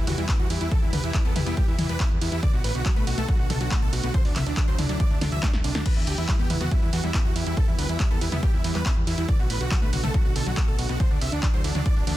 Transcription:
Already playing: E3 G3 B3 G4
0.07 E2 E3 F#4, open hi-hat, mid tom, ride
0.18 E2 G3 E4, closed hi-hat
0.29 B3 E4, kick, clap, closed hi-hat
0.39 E2 F#4
0.50 E2 E4, open hi-hat, ride
0.61 E2 E4, closed hi-hat
0.71 E3 A4, kick, closed hi-hat
0.82 E2 E4
0.93 D2 B4, open hi-hat, mid tom, ride
1.04 E2 E4, closed hi-hat
1.14 G3 E4, kick, clap, closed hi-hat
1.25 E2 B3 A4
1.36 E2 E4 B4, open hi-hat, mid tom, ride
1.46 E2 B3 E4, closed hi-hat
1.57 G3 G4, kick, closed hi-hat
1.68 E2 E4
1.79 E2 E3 E4, open hi-hat, mid tom, ride
1.89 E2 G3 B4, closed hi-hat
2.00 B3 E4, kick, clap, closed hi-hat
2.11 E2
2.21 E2 E4, open hi-hat, ride
2.32 E2 E4, closed hi-hat
2.43 D3 A3 F#4 D5, kick, closed hi-hat
2.54 B1 F#4
2.64 A1 B4, open hi-hat, ride
2.75 B1 F#4, closed hi-hat
2.86 F#3 F#4, kick, clap, closed hi-hat
2.96 B1 A3 B4
3.07 B1 F#4, open hi-hat, ride
3.18 B1 A3 A4, closed hi-hat
3.28 F#3 F#4, kick, closed hi-hat
3.39 B1 F#4
3.50 B1 D3 A4, open hi-hat, mid tom, ride
3.61 B1 F#3 F#4, closed hi-hat
3.71 A3 F#4, kick, clap, closed hi-hat
3.82 B1 A4
3.93 B1 F#4, open hi-hat, ride
4.03 B1 B3 F#4, closed hi-hat
4.14 D3 F#3 E4 C5, kick, closed hi-hat
4.25 D2 D4, open hi-hat
4.36 C2 E5, clap, open hi-hat, mid tom, ride
4.46 D2 D4, closed hi-hat
4.57 E3 D4, kick, clap, closed hi-hat
4.68 D2 F#3 C5
4.78 D2 D4 E4, open hi-hat, mid tom, ride
4.89 D2 F#3 D4, closed hi-hat
5.00 E3 D5, kick, closed hi-hat
5.11 D2 D4
5.21 D2 D3 D4, snare, open hi-hat, mid tom, ride
5.32 D2 E3 E5, closed hi-hat
5.43 F#3 D4, kick, snare, clap, closed hi-hat
5.54 D1, snare
5.64 C2 D4, open hi-hat, ride
5.75 D2 A3 D4, snare, closed hi-hat
5.86 E3 G3 B3 G4 B4, kick, closed hi-hat, crash
5.97 E2 E4
6.07 D2 G4, open hi-hat, ride
6.18 E2 E4, closed hi-hat
6.29 G3 E4, kick, clap, closed hi-hat
6.39 E2 B3 G4
6.50 E2 E4 B4, open hi-hat, mid tom, ride
6.61 E2 B3 F#4, closed hi-hat, mid tom
6.71 G3 E4, kick, closed hi-hat
6.82 E2 E4
6.93 E2 E3 F#4, open hi-hat, ride
7.04 E2 G3 E4
7.14 B3 E4, kick, clap, closed hi-hat
7.25 E2 F#4
7.36 E2 E4, open hi-hat, ride
7.46 E2 E4, closed hi-hat
7.57 E3 A4, kick, closed hi-hat
7.68 E2 E4
7.79 D2 B4, open hi-hat, ride
7.89 E2 E4, closed hi-hat
8.00 G3 E4, kick, clap, closed hi-hat
8.11 E2 B3 A4
8.21 E2 E4 B4, open hi-hat, ride
8.32 E2 B3 E4, closed hi-hat, mid tom
8.43 G3 G4, kick, closed hi-hat
8.54 E2 E4
8.64 E2 E3 E4, open hi-hat, ride
8.75 E2 G3 B4, clap, closed hi-hat
8.86 B3 E4, kick, clap, closed hi-hat
8.96 E2
9.07 E2 E4, open hi-hat, ride
9.18 E2 E4, closed hi-hat
9.28 D3 A3 F#4 D5, kick, closed hi-hat
9.39 B1 F#4
9.50 A1 B4, open hi-hat, ride
9.61 B1 F#4, closed hi-hat
9.71 F#3 F#4, kick, clap, closed hi-hat
9.82 B1 A3 B4
9.93 B1 F#4, open hi-hat, mid tom, ride
10.04 B1 A3 A4, closed hi-hat, mid tom
10.14 F#3 F#4, kick, closed hi-hat
10.25 B1 F#4
10.36 B1 D3 A4, open hi-hat, ride
10.46 B1 F#3 F#4, closed hi-hat
10.57 A3 F#4, kick, clap, closed hi-hat
10.68 B1 A4
10.79 B1 F#4, open hi-hat, ride
10.89 B1 B3 F#4, closed hi-hat
11.00 D3 E3 D4 C5, kick, closed hi-hat
11.11 D2 D4
11.21 C2 E5, open hi-hat, ride
11.32 D2 D4, closed hi-hat
11.43 E3 D4, kick, clap, closed hi-hat
11.54 D2 F#3 C5
11.64 D2 D4 E4, open hi-hat, ride
11.75 D2 F#3 D4, closed hi-hat, mid tom
11.86 E3 D5, kick, closed hi-hat
11.96 D1 D4
12.07 D2 E3 D4, open hi-hat, ride

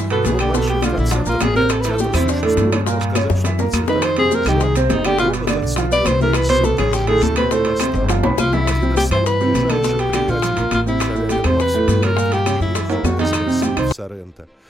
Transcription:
Already playing: G2
0.10 B2 B3 A4 B4, high conga, high timbale
0.25 B1 G#4, high bongo, low bongo, high conga, high timbale, maracas
0.39 D3 D4 G4 D5, high bongo, high conga, high timbale, claves, maracas
0.53 B2 B3 A4 B4, high bongo, high conga, maracas
0.68 G4, high bongo, high conga, high timbale
0.82 D3 D4 F4 D5, high bongo, high conga, high timbale, claves, maracas
0.97 A#1 E4, high bongo, maracas
1.11 F3 D4 F4 F5, high bongo, high conga, high timbale, maracas
1.26 A#1 A#3 F4 A#4 A#5, high conga, maracas
1.41 A1 G#4, high bongo, low bongo, high conga, high timbale, low timbale, claves, maracas
1.55 C3 C4 A#4 C5, high bongo, maracas
1.69 A4, high bongo, high timbale, claves, maracas
1.81 A2 B4, high bongo, maracas
1.85 A3 A4, high conga, high timbale
1.90 A4
1.99 G4, high bongo, high conga, maracas
2.13 E2 C3 C4 E4 C5, high bongo, high conga, low conga, high timbale, claves, maracas
2.28 D4, high bongo, high conga, maracas
2.43 A2 A3 A4, high conga, high timbale
2.57 G2, high bongo, low bongo, high conga, high timbale, maracas
2.72 C#3 C#4 C#5, high bongo, high conga, high timbale, claves, maracas
2.86 A#2 A#3 A#4, high bongo, high conga, maracas
3.00 high bongo, high conga, high timbale
3.15 C#3 C#4 C#5, high bongo, high conga, high timbale, claves, maracas
3.30 F#2, high bongo, maracas
3.44 E3 E4 E5, low bongo, high conga, high timbale, maracas
3.59 A#3 A#4 A#5, high bongo, high conga, maracas
3.73 F2, high conga, high timbale, claves, maracas
3.87 D#3 D#4 B4 D#5, low bongo, maracas
4.02 C5, high bongo, high timbale, claves, maracas
4.17 C3 C4 G#4 C5, high bongo, high conga, high timbale
4.31 A#4, high bongo, high conga, maracas
4.45 C2 D#3 D#4 G4 D#5, high bongo, high conga, low conga, high timbale, claves, maracas
4.60 G#4, high bongo, high conga, maracas
4.76 C3 C4 C5, high conga, high timbale, maracas
4.89 G1 D#4, high bongo, low bongo, high conga, high timbale, low timbale, maracas
5.05 D3 D4 G4 D5, high bongo, high conga, high timbale, claves, maracas
5.18 B2 B3 F4 B4, high bongo, high conga, maracas
5.33 high bongo, high timbale, maracas
5.47 D3 D4 D5, high bongo, high conga, high timbale, claves, maracas
5.62 B1, high bongo, maracas
5.76 F3 F4 F5, high bongo, high conga, high timbale, maracas
5.91 B3 B4 D5 B5, high conga, maracas
6.05 C2 C5, high bongo, low bongo, high conga, high timbale, claves, maracas
6.19 E3 E4 A#4 E5, high bongo, high conga, maracas
6.33 B4, high bongo, high conga, high timbale, claves, maracas
6.49 B2 B3 B4 C5, high bongo, high conga, high timbale
6.64 A4, high bongo, high conga, maracas
6.78 A1 C#3 C#4 G#4 C#5, high bongo, high conga, low conga, high timbale, claves, maracas
6.93 G4, high bongo, high conga, low conga, maracas
7.07 A2 A3 G#4 A4, high conga, high timbale
7.21 D2 A4, high bongo, low bongo, high conga, high timbale, maracas
7.36 C3 C4 B4 C5, high bongo, high conga, high timbale, claves, maracas
7.51 A2 A3 A4 C5, high bongo, high conga, maracas
7.65 high bongo, high conga, high timbale
7.80 C3 C4 C5, high bongo, high conga, high timbale, claves, maracas
7.94 G1, high bongo, maracas
8.09 F3 F4 F5, high bongo, high conga, high timbale, maracas
8.23 B1 B3 B4 B5, high bongo, high conga, high timbale
8.38 C2 F4, high bongo, high conga, claves, maracas
8.53 E3 E4 E5, low bongo, low conga, low timbale, maracas
8.67 high bongo, high conga, high timbale, claves, maracas
8.82 C3 C4, high bongo, high conga, maracas
8.96 G4, high bongo, high conga, high timbale, maracas
9.11 G2 E3 E4 C5, high timbale, claves, maracas
9.26 B4, high bongo, high conga, maracas
9.40 C3 C4, high bongo, high conga, maracas
9.54 B1, high bongo, low bongo, high conga, high timbale, maracas
9.69 D3 D4 A4, high bongo, high conga, high timbale, claves, maracas
9.84 B2 B3, high bongo, high conga, maracas
9.99 G4, high bongo, high conga, high timbale, maracas
10.13 D3 D4 G4, high bongo, high conga, high timbale, claves, maracas
10.28 A#1 F4, high conga, maracas
10.42 F3 F4, high bongo, high conga, high timbale, maracas
10.57 A#1 A#3 A#4, high bongo, high conga, high timbale, maracas
10.71 A1 F4, high bongo, low bongo, high conga, high timbale, claves, maracas
10.86 C3 C4 E4, high bongo, high conga, maracas
11.00 high bongo, high conga, high timbale, claves, maracas
11.15 A2 A3, high bongo, high conga, maracas
11.29 G4, high bongo, high conga, high timbale, maracas
11.44 E2 C3 C4 C5, high timbale, claves, maracas
11.60 B4, high bongo, high conga, maracas
11.74 A2 A3, high bongo, high conga, maracas
11.88 G2, high bongo, low bongo, high conga, high timbale, maracas
12.02 C#3 C#4 A#4, high bongo, high conga, high timbale, claves, maracas
12.16 A#2 A#3, high bongo, high conga, maracas
12.32 G4, high bongo, high timbale, maracas
12.46 C#3 C#4, high bongo, high conga, high timbale, claves, maracas
12.60 F#2 E4, high conga, maracas
12.75 E3 E4, high bongo, high conga, high timbale, maracas
12.89 A#3 E4 A#4, high bongo, high conga, high timbale, maracas
13.04 F2 F#4, high bongo, low bongo, high conga, low timbale, claves, maracas
13.18 D#3 D#4, high bongo, low timbale, maracas
13.33 high bongo, high conga, high timbale, claves, maracas
13.47 C3 C4, high bongo, high conga, maracas
13.62 G4, high bongo, high conga, high timbale, maracas
13.76 C2 D#3 D#4 C5, high timbale, claves, maracas

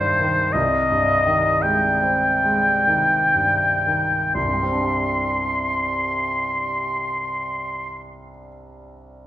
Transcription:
Already playing: C2 G2 D#3 G3 D4 C5
0.20 D#3
0.52 C2 D#5
0.91 G2
1.26 D#3
1.62 G#3 G5
2.02 C4
2.44 G#3
2.87 D#3
3.35 G2
3.87 D#3
4.34 C2 C6
4.44 G2
4.53 G3
4.63 C4
4.72 D4
4.81 G4

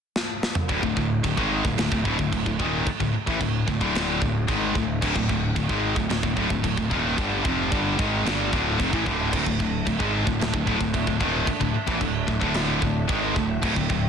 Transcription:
0.16 snare
0.43 snare
0.55 mid tom
0.69 D1 D2 A2, kick, china
0.83 D1 D2 A2, kick
0.96 D1 D2 A2, kick
1.24 D1 D2 A2, kick, china
1.37 G#1 G#2 D#3 G#3, kick
1.64 D1 D2 A2, kick
1.78 D1 D2 A2, snare, china
1.92 D1 D2 A2, kick
2.05 D1 D2 A2, kick
2.19 D1 D2 A2, kick
2.32 D1 D2 A2, kick, china
2.46 D1 D2 A2, kick
2.59 D#1 D#2 A#2 D#3, kick
2.86 muted distorted electric guitar stroke, muted picked electric bass stroke, kick, china
3.00 D1 D2 A2, kick
3.13 muted distorted electric guitar stroke, muted picked electric bass stroke
3.27 A1 A2 E3, kick
3.40 D1 D2 A2, kick, china
3.67 D1 D2 A2, kick
3.80 D1 D2 A2 D3, kick
3.95 snare, china
4.21 D1 D2 A2, kick
4.48 G#1 G#2 D#3 G#3, kick, china
4.75 D1 D2 A2, kick
5.02 D1 D2 A2, kick, crash, china
5.16 D1 D2 A2, kick
5.29 D1 D2 A2, kick
5.55 D1 D2 A2, kick, china
5.69 G#1 G#2 D#3 G#3, kick
5.96 D1 D2 A2, kick
6.09 D1 D2 A2, snare, china
6.23 D1 D2 A2, kick
6.36 D1 D2 A2, kick
6.50 D1 D2 A2, kick
6.63 D1 D2 A2, kick, china
6.77 D1 D2 A2, kick
6.90 D#1 D#2 A#2 D#3, kick
7.17 G1 G2 D3 G3, kick, china
7.43 F1 F2 C3 F3, kick
7.71 G1 G2 D3 G3, kick, china
7.98 G#1 G#2 D#3 G#3, kick
8.25 G1 G2 D3 G3, snare, china
8.52 D1 D2 A2 D3, kick
8.78 F1 F2 C3, kick, china
8.92 A1 A2 E3, kick
9.05 D1 D2 A2 D3, kick
9.32 D1 D2 A2 D4 A4 E5, kick, china, crash
9.46 D1 D2 A2, kick
9.59 D1 D2 A2, kick
9.85 D1 D2 A2, kick, china
9.98 G#1 G#2 D#3 G#3, kick
10.26 D1 D2 A2, kick
10.39 D1 D2 A2, snare, china
10.53 D1 D2 A2, kick
10.67 D1 D2 A2, kick
10.80 D1 D2 A2, kick
10.93 D1 D2 A2, kick, china
11.06 D1 D2 A2, kick
11.19 D#1 D#2 A#2 D#3, kick
11.46 muted distorted electric guitar stroke, muted picked electric bass stroke, kick, china
11.60 D1 D2 A2, kick
11.74 muted distorted electric guitar stroke, muted picked electric bass stroke
11.86 A1 A2 E3, kick
12.00 D1 D2 A2, kick, china
12.27 D1 D2 A2, kick
12.39 D1 D2 A2 D3, kick
12.54 snare, china
12.81 D1 D2 A2, kick
13.08 G#1 G#2 D#3 G#3, kick, china
13.35 D1 D2 A2, kick
13.62 D1 D2 A2 G4, kick, china, crash
13.75 D1 D2 A2, kick
13.89 D1 D2 A2, kick

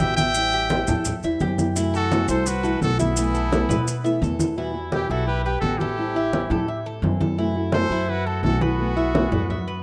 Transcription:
Already playing: G4 G5
0.00 A1 E3 G3 B3 F#4 E5, high conga
0.16 G3 B3 F#4 E5 G5, high conga, maracas
0.34 E3 G3 C4 E4, high conga, maracas
0.52 G4, high conga, maracas
0.69 E3 G3 C4 E4, high conga, maracas
0.87 E2 G3 C4 E4 A4, low conga, maracas
1.05 muted nylon-string guitar stroke, high conga, low conga, maracas
1.23 E2 G3 C4 E4 E5, high conga, maracas
1.40 F#2 E3 G3 C4 E4 G4, high conga, maracas
1.58 G3 C4 E4, high conga, maracas
1.76 C3 E3 A3 E4 F#4, high conga, maracas
1.94 F#4 A4, high conga, maracas
2.11 C3 E3 A3 E4 F#4, high conga, maracas
2.28 C2 A3 E4 F#4 A4 C5, high conga, maracas
2.46 F#4 B4, muted nylon-string guitar stroke, high conga, maracas
2.63 E3 A3 E4 F#4 A4, high conga, maracas
2.81 B1 E3 A3 E4 F#4 A4, high conga, maracas
2.98 A3 B3 E4 F#4 E5, high conga, maracas
3.17 B2 E3 A3 B3 E4, high conga, maracas
3.35 A4, high conga, maracas
3.51 B2 E3 A3 B3 E4, high conga, maracas
3.69 B2 A3 B3 E4 B4, low conga, maracas
3.87 muted nylon-string guitar stroke, high conga, maracas
4.04 E3 A3 B3 E4 E5, high conga, maracas
4.22 E2 E3 A3 B3 E4 A4, high conga, maracas
4.39 A3 B3 E4, high conga, maracas
4.57 B2 E3 G3 B3 E4 F#4, high conga
4.74 G3 B3 F#4, high conga
4.92 B2 E3 G3 B3 E4 F#4 G4, high conga
5.09 B1 G3 B3 E4 F#4 A4, high conga
5.26 G4 B4, muted nylon-string guitar stroke, high conga
5.45 G4 B4, high conga
5.60 A1 B2 E3 G3 B3 F#4 A4, high conga
5.78 G3 B3 E4 F#4 G4 A4, high conga
5.98 E3 G3 C4 E4, high conga
6.15 G3 C4 E4 E5, high conga
6.32 E3 G3 C4 E4, high conga
6.50 A2 G3 C4 E4 A4, low conga
6.67 E5, muted nylon-string guitar stroke, high conga
6.86 A4, high conga
7.02 F#2 E3 G3 C4 E4, high conga
7.20 G3 C4 E4 A4, high conga
7.38 C3 E3 A3 E4 F#4, high conga
7.55 A3 E4 F#4, high conga
7.72 C3 E3 A3 E4 F#4 A4 C5, high conga
7.90 F#2 A3 E4 F#4, high conga
8.08 F#4 B4, muted nylon-string guitar stroke, high conga
8.26 F#4 A4, high conga
8.43 B1 C3 E3 A3 E4 F#4 A4, high conga
8.61 A3 B3 E4 F#4 B4, high conga
8.78 B2 E3 A3 B3 E4, high conga
8.96 A3 B3 E4 E5, high conga
9.14 B2 E3 A3 B3 E4, high conga
9.31 F#2 A3 B3 E4 B4, low conga
9.49 E5, muted nylon-string guitar stroke, high conga, low conga
9.67 B4, high conga

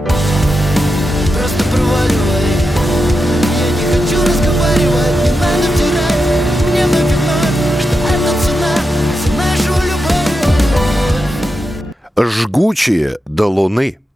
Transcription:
Already playing: D2 D3 F4 A4 D5
10.48 D2 D3, impact

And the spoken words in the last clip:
Просто проваливай «Жгучие до луны».